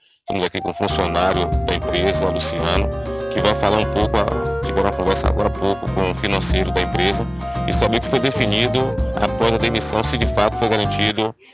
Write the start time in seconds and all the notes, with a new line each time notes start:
0.28 F5
0.59 G5
0.74 F5
0.89 D#2 D#3 A#3 C4 D#4 G4 C5 D#5, pandeiro, maracas, surdo
1.06 pandeiro, maracas
1.19 D#4 G4 C5 D#5, pandeiro
1.33 D#2 A#3 C4 D#4 G4 C5 D#5, pandeiro, maracas
1.51 D#2 A#2, pandeiro, maracas, surdo
1.68 G4 C5 D#5, pandeiro, maracas
1.81 A#3 C4 D#4 G4 C5 D#5, pandeiro
1.96 D#2 G4 C5 D#5, pandeiro, maracas
2.13 D#2 D#3 A#3 C4 D#4 G4 C5 D#5, pandeiro, maracas, surdo
2.30 pandeiro, maracas
2.43 D#4 G4 C5 D5 D#5, pandeiro
2.58 D#2 A#3 C4 D#4 G4 C5 D#5, pandeiro, maracas
2.76 D2 A#2, pandeiro, maracas, surdo
2.91 G4 C5 D#5, pandeiro, maracas
3.05 A#3 C4 D#4 G4 C5 C#5 D#5, pandeiro, maracas
3.19 G4 C5 D#5, pandeiro, maracas
3.37 C#2 C#3 B3 F4 G4 B4 C#5 F5, pandeiro, maracas, surdo
3.55 pandeiro, maracas
3.67 F4 B4 C#5 F5, pandeiro
3.82 C#2 B3 F4 G4 B4 C#5 F5, pandeiro, maracas
4.00 C#2 G#2, pandeiro, maracas, surdo
4.16 B4 C#5 F5, pandeiro, maracas
4.29 B3 F4 G4 A#4 B4 C#5 F5, pandeiro
4.44 C#2 B4 C#5 F5, pandeiro, maracas
4.61 C#2 C#3 B3 F4 G4 B4 C#5 F5, pandeiro, maracas, surdo
4.79 pandeiro, maracas
4.92 F4 B4 C#5 F5, pandeiro, maracas
5.06 C#2 B3 F4 G4 B4 C#5 F5, pandeiro, maracas
5.24 C#2 G#2, pandeiro, maracas, surdo
5.41 B4 C#5 F5, pandeiro, maracas
5.54 B3 F4 G4 B4 C#5 F5, pandeiro
5.68 B4 C#5 F5, pandeiro, maracas
5.86 C2 C3 F3 A#3 D#4 A#4 C5 D#5, pandeiro, maracas, surdo
6.04 pandeiro, maracas
6.16 D#4 A#4 C5 D#5, pandeiro, maracas
6.30 C2 F3 A#3 D#4 A#4 C5 D#5, pandeiro, maracas
6.49 C2 G2 D#5, pandeiro, maracas, surdo
6.64 A#4 C5 D#5 F5, pandeiro, maracas
6.77 F3 A#3 D#4 A#4 C5 D#5, pandeiro
6.92 C2 A#4 C5 D#5 G5, pandeiro, maracas
7.10 C2 C3 F3 A#3 D#4 A#4 C5 D#5 F5, pandeiro, maracas, surdo
7.28 pandeiro, maracas
7.39 D#4 A#4 C5 D#5 F5, pandeiro, maracas
7.54 C2 F3 A#3 D#4 A#4 C5 D#5, pandeiro, maracas
7.73 A#1 G2, pandeiro, maracas, surdo
7.89 A#4 C5 D#5, pandeiro, maracas
8.02 F3 A#3 D#4 A#4 C5 D#5, pandeiro, maracas
8.17 A#4 C5 D#5, pandeiro, maracas
8.34 A1 A2 G3 C4 D#4 A4 C5 D#5 G5, pandeiro, maracas, surdo
8.52 pandeiro, maracas
8.64 G3 C4 D#4 A4 C5 D#5 G5, pandeiro
8.79 A1 A4 C5 D#5 G5, pandeiro, maracas
8.98 A1 A2, pandeiro, maracas, surdo
9.13 G3 C4 D#4 C5 D#5 G5, pandeiro, maracas
9.26 A4 C5 D#5 G5, pandeiro, maracas
9.41 C2 C5 D#5 G5, pandeiro, maracas
9.58 D2 D3 C4 D4 F#4 A4 A#4 C5 F#5, pandeiro, maracas, surdo
9.76 C4 F#4 A#4, pandeiro, maracas
9.89 D4 A4 C5 F#5, pandeiro, maracas
10.03 D2 D4 A4 C5 F#5, pandeiro, maracas
10.15 F#5
10.21 A1 A2 C4 F#4 A#4 E5, pandeiro, maracas, surdo
10.37 A4 C5 F#5, pandeiro, maracas
10.51 C4 D4 F#4 A4 A#4 C5 F#5, pandeiro
10.65 A4 C5 F5 F#5, pandeiro, maracas
10.83 G1 G3 D4 F4 A#4 D5 G5, pandeiro, maracas, surdo
11.01 pandeiro, maracas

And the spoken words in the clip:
Estamos aqui com o funcionário da empresa, Luciano, que vai falar um pouco, tiveram uma conversa agora há pouco com o financeiro da empresa e saber o que foi definido após a demissão, se de fato foi garantido